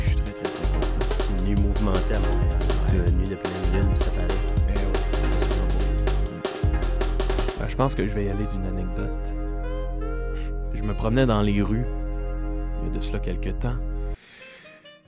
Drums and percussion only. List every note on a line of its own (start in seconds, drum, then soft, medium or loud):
0.07 kick loud
0.07 closed hi-hat medium
0.26 closed hi-hat medium
0.45 snare loud
0.45 closed hi-hat medium
0.55 snare soft
0.64 snare medium
0.64 closed hi-hat medium
0.73 closed hi-hat soft
0.82 snare loud
0.82 closed hi-hat medium
1.01 snare loud
1.01 closed hi-hat medium
1.11 snare loud
1.11 closed hi-hat medium
1.20 snare loud
1.20 closed hi-hat medium
1.30 closed hi-hat medium
1.39 closed hi-hat medium
1.57 kick loud
1.57 closed hi-hat medium
1.76 snare medium
1.76 closed hi-hat medium
1.95 snare loud
1.95 closed hi-hat medium
2.14 snare soft
2.14 closed hi-hat medium
2.23 snare soft
2.32 closed hi-hat medium
2.42 kick loud
2.51 closed hi-hat medium
2.61 snare medium
2.70 snare loud
2.70 closed hi-hat medium
2.88 kick loud
2.88 open hi-hat medium
3.07 kick loud
3.07 closed hi-hat medium
3.26 closed hi-hat medium
3.45 snare loud
3.45 closed hi-hat medium
3.55 snare soft
3.64 snare soft
3.64 closed hi-hat medium
3.73 closed hi-hat soft
3.82 kick loud
3.82 closed hi-hat medium
3.92 kick medium
4.01 snare loud
4.01 closed hi-hat medium
4.20 closed hi-hat medium
4.30 snare loud
4.30 closed hi-hat medium
4.48 closed hi-hat medium
4.57 kick loud
4.57 closed hi-hat medium
4.76 snare medium
4.76 closed hi-hat medium
4.95 snare loud
4.95 closed hi-hat medium
5.13 snare loud
5.13 closed hi-hat medium
5.23 snare soft
5.32 snare soft
5.32 closed hi-hat medium
5.42 snare loud
5.42 closed hi-hat medium
5.51 snare loud
5.51 closed hi-hat medium
5.70 snare soft
5.70 closed hi-hat medium
5.80 snare soft
5.98 closed hi-hat medium
6.07 snare loud
6.07 closed hi-hat medium
6.26 closed hi-hat medium
6.45 snare loud
6.45 closed hi-hat medium
6.55 snare soft
6.63 kick medium
6.63 closed hi-hat medium
6.82 snare soft
6.82 closed hi-hat medium
7.01 snare loud
7.01 closed hi-hat medium
7.20 snare loud
7.20 closed hi-hat medium
7.30 snare loud
7.30 closed hi-hat medium
7.39 snare loud
7.39 closed hi-hat medium
7.48 snare loud
7.48 closed hi-hat medium